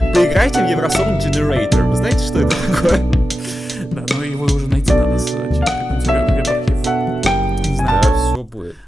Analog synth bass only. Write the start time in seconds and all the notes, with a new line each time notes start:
0.94 F#1
1.72 B1
2.36 D2
2.75 B1
2.91 B1
4.89 B1
5.50 D2
5.68 B1
5.90 B1
7.24 F#1
8.04 B1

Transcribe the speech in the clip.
Поиграйте в Eurosong Generator. Вы знаете, что это такое? Да, но его уже найти надо через какой-нибудь веб-архив. Не знаю. Да, все будет.